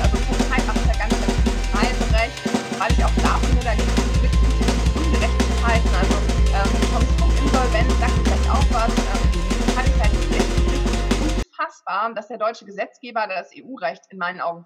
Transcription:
<<
  \new Staff \with { instrumentName = "Synth texture" } { \time 4/4 \key a \minor \tempo 4 = 168 g''1~ | g''1 | c'''1~ | c'''1~ |
c'''1~ | c'''1~ | c'''1~ | c'''1 | }
  \new Staff \with { instrumentName = "Ambient pad" } { \time 4/4 \key a \minor << { r1 | r1 | c''1~ | c''1~ |
c''1~ | c''1~ | c''1~ | c''1 | } \\ { r1 | r1 | <e' g' a'>1~ | <e' g' a'>1~ |
<e' g' a'>1~ | <e' g' a'>1 | <ees' f' aes'>1~ | <ees' f' aes'>1 | } >> }
  \new Staff \with { instrumentName = "Sub bass" } { \clef bass \time 4/4 \key a \minor f,,2~ f,,8 f,,4~ f,,16 r16 | f,,4.~ f,,16 g,,16 r2 | a,,2~ a,,8 a,,4~ a,,16 r16 | a,,4.~ a,,16 b,,8. b,,4. |
a,,2~ a,,8 a,,4~ a,,16 r16 | a,,4.~ a,,16 b,,4~ b,,16 c,4 | f,,2~ f,,8 f,,4~ f,,16 r16 | f,,4.~ f,,16 g,,8. g,,4. | }
  \new DrumStaff \with { instrumentName = "Drums" } \drummode { \time 4/4 <bd cymr>16 sn16 cymr16 sn16 <cymr sn>16 sn16 <cymr sn>16 sn16 <cymr sn>16 bd16 cymr16 cymr16 <cymr sn>16 sn16 <cymr sn>16 bd16 | <cymr sn>16 sn16 cymr16 sn16 <cymr sn>16 sn16 <cymr sn>16 bd16 cymr8 cymr16 sn16 <cymr sn>16 sn16 sn16 cymr16 | <hh bd cymr>16 sn16 <hh cymr>16 sn16 <hh cymr sn>16 sn16 <hh cymr sn>16 bd16 <hho cymr>16 cymr16 <hh cymr sn>16 sn16 <hh cymr sn>16 sn16 <hh bd cymr>16 <bd sn>16 | <hh bd cymr>16 sn16 <hh cymr>16 sn16 <hh cymr sn>16 <hh sn>16 <hh bd cymr>16 sn16 <hh cymr>16 sn16 <hh cymr sn>8 <hh cymr sn>16 sn16 <hh cymr>16 sn16 |
<hh bd cymr>16 sn16 <hh cymr>16 sn16 <hh cymr sn>16 sn16 <hh cymr sn>16 bd16 <hho cymr>16 cymr16 <hh cymr sn>16 sn16 <hh cymr sn>16 sn16 <hh bd cymr>16 <bd sn>16 | <hh bd cymr>16 sn16 <hh cymr>16 sn16 <hh cymr sn>16 <hh sn>16 <hh cymr>16 <bd sn>16 <hh cymr sn>16 sn16 <hh cymr sn>16 bd16 <hh cymr sn>16 sn16 <hh cymr>16 sn16 | <hh bd cymr>16 sn16 <hh cymr>16 sn16 <hh cymr sn>16 sn16 <hh cymr sn>16 bd16 <hho cymr>16 cymr16 <hh cymr sn>16 sn16 <hh cymr sn>16 sn16 <hh bd cymr>16 <bd sn>16 | <hh bd cymr>16 sn16 <hh cymr>16 sn16 <hh cymr sn>16 <hh sn>16 <hh bd cymr>16 sn16 <hh cymr>16 sn16 <hh cymr sn>8 <hh cymr sn>16 sn16 <hh cymr>16 sn16 | }
>>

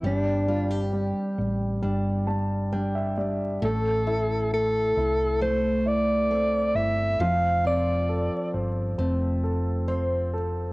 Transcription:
<<
  \new Staff \with { instrumentName = "Alto saxophone" } { \time 4/4 \key a \minor \tempo 4 = 67 d'4 r2. | a'4 a'4 c''8 d''4 e''8 | f''8 d''4 r2 r8 | }
  \new Staff \with { instrumentName = "Grand piano" } { \time 4/4 \key a \minor r2 r8 a''8 g''16 e''16 d''8 | r1 | r1 | }
  \new Staff \with { instrumentName = "Grand piano" } { \time 4/4 \key a \minor g8 g8 g8 g8 g8 g8 g8 g8 | a8 e'8 a8 e'8 a8 e'8 a8 e'8 | f8 c'8 a'8 c''8 c'8 a'8 c''8 a'8 | }
  \new Staff \with { instrumentName = "Steel-string acoustic guitar" } { \time 4/4 \key a \minor g8 f'16 g'4~ g'16 d'4 d'4 | a,8 e'4. a4 c'4 | f8 f'4. a4 c'4 | }
  \new Staff \with { instrumentName = "Fingered electric bass" } { \clef bass \time 4/4 \key a \minor g,,4~ g,,16 r16 a,,8 g,,2 | a,,4. c,2 g,,8 | f,,4~ f,,16 r16 g,,8 f,,2 | }
>>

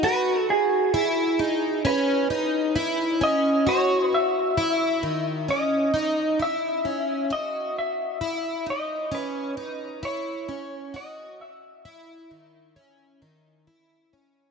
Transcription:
<<
  \new Staff \with { instrumentName = "Electric slide guitar" } { \time 4/4 \key cis \minor \tempo 4 = 66 b'8 gis'4. b'4. dis''8 | cis''8 e''4. dis''4 e''4 | dis''8 e''4 dis''8 b'4 cis''4 | dis''8 e''2. r8 | }
  \new Staff \with { instrumentName = "Twelve-string acoustic guitar" } { \time 4/4 \key cis \minor fis'4 e'8 dis'8 cis'8 dis'8 e'8 cis'8 | fis'4 e'8 dis8 cis'8 dis'8 e'8 cis'8 | fis'4 e'8 dis'8 cis'8 dis'8 e'8 cis'8 | fis'4 e'8 dis8 cis'8 dis8 e'8 cis'8 | }
>>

